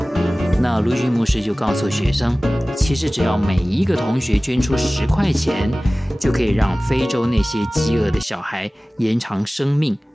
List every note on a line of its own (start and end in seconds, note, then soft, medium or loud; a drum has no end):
0.01 0.08 C#3 medium
0.01 closed hi-hat soft
0.01 high bongo medium
0.15 0.39 F2 loud
0.15 0.30 F3 medium
0.15 0.27 G#3 medium
0.15 0.32 C#4 medium
0.15 0.27 C#4 medium
0.15 0.28 F4 loud
0.15 0.32 F4 medium
0.15 0.27 F4 medium
0.15 0.28 G#4 medium
0.15 0.32 G#4 medium
0.15 0.29 C#5 loud
0.15 0.32 C#5 loud
0.15 closed hi-hat medium
0.38 0.89 F2 loud
0.38 0.46 C#3 medium
0.38 0.62 F3 medium
0.38 0.45 F4 medium
0.38 0.45 G#4 medium
0.38 0.45 C#5 medium
0.38 closed hi-hat medium
0.53 kick loud
0.53 cross-stick loud
0.53 closed hi-hat medium
0.53 high bongo medium
0.76 0.84 C#3 medium
0.76 closed hi-hat soft
0.90 1.02 G#3 medium
0.90 1.02 C#4 medium
0.90 1.08 C#4 medium
0.90 1.08 F4 medium
0.90 1.03 F4 medium
0.90 1.04 F4 medium
0.90 1.08 G#4 medium
0.90 1.05 G#4 medium
0.90 1.08 C#5 medium
0.90 1.05 C#5 medium
0.90 closed hi-hat medium
1.15 1.22 C#3 medium
1.15 closed hi-hat soft
1.29 kick loud
1.29 closed hi-hat medium
1.53 1.60 C#3 medium
1.53 closed hi-hat soft
1.67 2.04 G#2 loud
1.67 1.79 G#3 medium
1.67 1.90 G#3 medium
1.67 1.84 C#4 medium
1.67 1.79 C#4 medium
1.67 1.80 F4 medium
1.67 1.84 F4 medium
1.67 1.79 F4 medium
1.67 1.80 G#4 medium
1.67 1.84 G#4 medium
1.67 1.84 C#5 loud
1.67 1.81 C#5 medium
1.67 closed hi-hat medium
1.91 1.98 C#3 medium
1.91 1.98 F4 medium
1.91 1.98 G#4 medium
1.91 1.97 C#5 medium
1.91 closed hi-hat soft
2.05 2.42 C#2 loud
2.05 2.28 C#3 medium
2.05 kick loud
2.05 cross-stick loud
2.05 closed hi-hat medium
2.29 2.36 C#3 medium
2.29 closed hi-hat medium
2.43 2.67 A#1 medium
2.43 2.58 A#2 medium
2.43 2.55 G#3 medium
2.43 2.60 C#4 medium
2.43 2.55 C#4 medium
2.43 2.56 F4 medium
2.43 2.60 F4 medium
2.43 2.55 F4 medium
2.43 2.56 G#4 medium
2.43 2.60 G#4 medium
2.43 2.57 C#5 medium
2.43 2.61 C#5 loud
2.43 closed hi-hat medium
2.43 high bongo medium
2.43 low bongo medium
2.67 2.74 C#3 soft
2.67 2.77 C#4 medium
2.67 2.77 F4 medium
2.67 2.74 F4 soft
2.67 2.74 G#4 medium
2.67 2.77 G#4 medium
2.67 2.73 C#5 medium
2.67 2.78 C#5 medium
2.67 closed hi-hat soft
2.81 3.05 D#2 loud
2.81 2.96 D#3 medium
2.81 kick loud
2.81 closed hi-hat medium
3.06 3.12 D#2 medium
3.06 3.12 A#2 medium
3.06 closed hi-hat soft
3.06 high bongo medium
3.19 3.43 F2 medium
3.19 3.34 F3 medium
3.19 3.31 A#3 medium
3.19 3.36 D#4 medium
3.19 3.31 D#4 medium
3.19 3.32 F#4 medium
3.19 3.36 F#4 medium
3.19 3.31 F#4 medium
3.19 3.36 A#4 medium
3.19 3.33 A#4 medium
3.19 3.37 D#5 loud
3.19 3.33 D#5 medium
3.19 closed hi-hat medium
3.43 3.50 D#2 medium
3.43 3.94 F#2 medium
3.43 3.50 A#2 medium
3.43 3.66 F#3 medium
3.43 3.50 F#4 soft
3.43 3.50 A#4 medium
3.43 3.49 D#5 medium
3.43 closed hi-hat medium
3.57 kick loud
3.57 cross-stick loud
3.57 closed hi-hat medium
3.57 high bongo medium
3.81 3.89 D#2 medium
3.81 3.88 A#2 medium
3.81 closed hi-hat medium
3.95 4.07 A#3 medium
3.95 4.12 D#4 medium
3.95 4.07 D#4 medium
3.95 4.08 F#4 medium
3.95 4.12 F#4 medium
3.95 4.08 F#4 medium
3.95 4.13 A#4 medium
3.95 4.09 A#4 medium
3.95 4.13 D#5 loud
3.95 4.09 D#5 medium
3.95 closed hi-hat medium
4.20 4.27 D#2 medium
4.20 4.27 A#2 medium
4.20 closed hi-hat medium
4.33 kick loud
4.33 snare medium
4.57 4.71 B1 medium
4.57 4.65 D#2 medium
4.57 4.65 A#2 medium
4.57 4.66 B2 medium
4.57 snare medium
4.70 5.08 C#2 loud
4.70 4.94 C#3 medium
4.70 4.84 A#3 medium
4.70 4.88 D#4 loud
4.70 4.84 D#4 medium
4.70 4.89 F#4 medium
4.70 4.85 F#4 medium
4.70 4.84 F#4 medium
4.70 4.89 A#4 medium
4.70 4.85 A#4 medium
4.70 4.89 D#5 loud
4.70 4.86 D#5 medium
4.84 snare medium
4.96 5.03 D#2 medium
4.96 5.03 A#2 medium
4.96 5.03 F#4 medium
4.96 5.02 A#4 medium
4.96 5.02 D#5 medium
5.09 5.46 D#2 medium
5.09 5.32 D#3 medium
5.09 kick loud
5.09 mid tom medium
5.23 snare medium
5.34 5.41 D#2 medium
5.34 5.41 A#2 medium
5.34 snare medium
5.47 5.60 A#3 medium
5.47 5.64 D#4 medium
5.47 5.60 D#4 medium
5.47 5.65 F#4 medium
5.47 5.61 F#4 medium
5.47 5.60 F#4 medium
5.47 5.65 A#4 medium
5.47 5.61 A#4 loud
5.47 5.65 D#5 loud
5.47 5.61 D#5 loud
5.47 snare medium
5.47 high bongo medium
5.47 low bongo medium
5.60 floor tom loud
5.72 5.79 D#4 medium
5.72 5.79 F#4 medium
5.72 5.79 F#4 soft
5.72 5.78 A#4 soft
5.72 5.79 A#4 medium
5.72 5.78 D#5 soft
5.72 5.78 D#5 medium
5.72 floor tom medium
5.85 6.09 F#1 loud
5.85 6.00 F#2 medium
5.85 kick loud
5.85 closed hi-hat medium
6.10 6.17 F#2 medium
6.10 6.17 C#3 medium
6.10 closed hi-hat soft
6.10 high bongo medium
6.23 6.47 A#1 medium
6.23 6.38 A#2 medium
6.23 6.36 A#3 medium
6.23 6.40 C#4 medium
6.23 6.36 C#4 medium
6.23 6.41 F#4 medium
6.23 6.36 F#4 medium
6.23 6.41 A#4 medium
6.23 6.41 C#5 medium
6.23 closed hi-hat medium
6.47 6.98 A#1 medium
6.47 6.56 F#2 medium
6.47 6.71 A#2 medium
6.47 6.55 C#3 medium
6.47 closed hi-hat medium
6.61 7.01 A#4 medium
6.61 kick loud
6.61 cross-stick loud
6.61 closed hi-hat medium
6.85 6.93 F#2 medium
6.85 6.93 C#3 medium
6.85 closed hi-hat soft
6.99 7.12 A#3 medium
6.99 7.17 C#4 medium
6.99 7.12 C#4 medium
6.99 7.17 F#4 medium
6.99 7.12 F#4 medium
6.99 7.17 A#4 medium
6.99 7.17 C#5 medium
6.99 7.36 C#5 loud
6.99 closed hi-hat medium
7.23 7.31 F#2 medium
7.23 7.31 C#3 medium
7.23 closed hi-hat soft
7.37 7.74 A#4 loud
7.37 kick loud
7.37 closed hi-hat medium
7.62 7.69 D#2 medium
7.62 7.69 A#2 medium
7.62 closed hi-hat soft
7.75 8.13 D#2 loud
7.75 7.98 D#3 medium
7.75 7.93 A#3 medium
7.75 7.88 A#3 medium
7.75 7.88 D#4 medium
7.75 7.93 D#4 medium
7.75 7.93 F#4 medium
7.75 7.88 F#4 medium
7.75 8.13 F#4 medium
7.75 7.93 A#4 loud
7.75 closed hi-hat medium
8.00 8.07 D#2 medium
8.00 8.07 A#2 medium
8.00 closed hi-hat soft
8.14 8.23 A#1 medium
8.14 8.23 A#2 medium
8.14 8.23 F#4 medium
8.14 kick loud
8.14 cross-stick loud
8.14 closed hi-hat medium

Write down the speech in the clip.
那卢俊牧师就告诉学生：“其实只要每一个同学捐出十块钱，就可以让非洲那些饥饿的小孩延长生命，